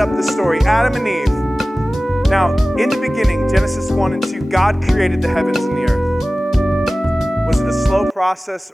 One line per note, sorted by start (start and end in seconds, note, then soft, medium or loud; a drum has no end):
0.00 0.09 A3 loud
0.00 0.11 C#4 medium
0.00 0.11 D4 medium
0.00 0.12 F#4 loud
0.00 0.65 A4 medium
0.09 0.92 A3 medium
0.09 0.93 C#4 medium
0.09 0.93 D4 medium
0.09 0.93 F#4 medium
0.27 cross-stick medium
0.27 closed hi-hat medium
0.27 muted conga soft
0.44 muted conga soft
0.44 high conga medium
0.60 0.90 A1 medium
0.60 0.89 C#5 medium
0.60 kick medium
0.60 closed hi-hat medium
0.60 low conga medium
0.89 0.97 C#5 medium
0.93 1.29 B4 medium
0.93 closed hi-hat medium
0.93 high conga medium
1.11 muted conga soft
1.25 1.56 B1 medium
1.25 1.96 A3 medium
1.25 1.96 C#4 medium
1.25 1.96 D4 medium
1.25 1.97 F#4 medium
1.25 1.90 A4 medium
1.25 kick medium
1.25 closed hi-hat medium
1.43 high conga medium
1.59 muted fingered electric bass stroke soft
1.59 cross-stick medium
1.59 closed hi-hat medium
1.59 muted conga soft
1.77 1.91 A1 medium
1.77 muted conga soft
1.77 high conga medium
1.88 1.95 A#4 medium
1.93 2.27 B4 medium
1.93 closed hi-hat medium
1.93 high conga medium
1.93 low conga medium
2.09 2.24 F#1 medium
2.24 2.70 F1 medium
2.24 2.60 A3 medium
2.24 2.60 C4 medium
2.24 2.60 D#4 medium
2.24 2.61 G4 medium
2.24 2.59 D5 medium
2.24 kick medium
2.24 closed hi-hat medium
2.24 muted conga soft
2.24 low conga medium
2.42 muted conga soft
2.58 2.67 D#5 medium
2.58 kick medium
2.58 closed hi-hat medium
2.66 2.77 D5 medium
2.74 3.21 A3 medium
2.74 3.22 C4 medium
2.74 3.22 D#4 medium
2.74 3.22 G4 medium
2.74 2.86 C5 medium
2.74 muted fingered electric bass stroke soft
2.85 2.94 D5 medium
2.90 4.24 C5 medium
2.90 cross-stick loud
2.90 closed hi-hat medium
2.90 muted conga soft
3.08 high conga medium
3.24 3.57 G1 medium
3.24 kick medium
3.24 closed hi-hat medium
3.24 low conga medium
3.39 3.75 A3 medium
3.39 3.76 C4 medium
3.39 3.76 D#4 medium
3.39 3.76 G4 medium
3.57 3.87 F1 medium
3.57 kick medium
3.57 closed hi-hat medium
3.57 muted conga soft
3.57 high conga medium
3.74 muted conga soft
3.88 4.05 F1 medium
3.88 4.60 A3 medium
3.88 4.60 C4 medium
3.88 4.60 D#4 medium
3.88 4.61 G4 medium
3.88 closed hi-hat medium
4.07 high conga medium
4.22 cross-stick medium
4.22 closed hi-hat medium
4.41 muted conga soft
4.41 high conga medium
4.56 4.86 F1 medium
4.56 closed hi-hat medium
4.56 high conga medium
4.56 low conga medium
4.88 5.34 E1 medium
4.88 5.23 G3 loud
4.88 5.24 B3 medium
4.88 5.24 D4 medium
4.88 5.24 F#4 loud
4.88 kick medium
4.88 closed hi-hat medium
4.88 low conga medium
5.22 5.55 B4 medium
5.22 closed hi-hat medium
5.36 6.19 G3 medium
5.36 6.20 B3 medium
5.36 6.20 D4 medium
5.36 6.20 F#4 medium
5.36 muted fingered electric bass stroke soft
5.54 6.24 B4 medium
5.54 cross-stick loud
5.54 closed hi-hat medium
5.54 muted conga soft
5.71 muted conga soft
5.71 high conga medium
5.87 6.18 E1 medium
5.87 kick medium
5.87 closed hi-hat medium
5.87 low conga medium
6.20 6.55 D5 medium
6.20 closed hi-hat medium
6.20 high conga medium
6.38 muted conga soft
6.53 6.84 F#1 medium
6.53 7.23 G3 medium
6.53 7.24 B3 medium
6.53 7.24 D4 medium
6.53 7.24 F#4 medium
6.53 6.91 D5 medium
6.53 kick medium
6.53 closed hi-hat medium
6.72 high conga medium
6.86 7.57 E5 medium
6.86 cross-stick medium
6.86 closed hi-hat medium
6.86 muted conga soft
7.04 7.19 E1 medium
7.04 muted conga soft
7.04 high conga medium
7.21 closed hi-hat medium
7.21 high conga medium
7.21 low conga medium
7.37 7.53 A1 medium
7.51 7.97 B1 medium
7.51 7.87 A3 medium
7.51 7.87 B3 medium
7.51 7.87 D4 medium
7.51 7.88 F#4 medium
7.51 8.10 D5 medium
7.51 kick medium
7.51 closed hi-hat medium
7.51 muted conga soft
7.51 low conga medium
7.69 muted conga soft
7.86 kick medium
7.86 closed hi-hat medium
8.01 8.10 A3 medium
8.01 8.10 C#4 medium
8.01 8.10 D4 medium
8.01 8.10 F#4 medium
8.01 muted fingered electric bass stroke soft